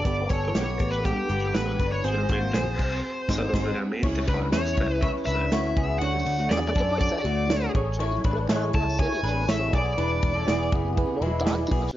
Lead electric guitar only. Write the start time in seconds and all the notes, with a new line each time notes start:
Already playing: D5
0.30 C#5
0.92 B4
1.05 G4
1.54 B4
1.92 C#5
2.04 C5
4.28 B4
4.53 C#5
5.01 E5
5.26 E5
5.99 F#5
6.49 D5
6.99 D5
8.75 A5
9.00 G#5
9.50 E5
9.75 D5